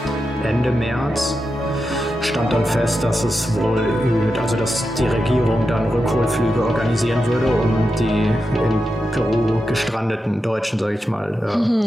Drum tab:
HH |-x-xxx-xx--xxx-x|xx-xxx-xxx-xxx-x|xx-xxx-xx--xxx-x|xx-xxx-xxx-xxx-x|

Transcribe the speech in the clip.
Ende März stand dann fest, dass es wohl, also dass die Regierung dann Rückholflüge organisieren würde, um die in Peru gestrandeten Deutschen, sage ich mal, äh, mhm.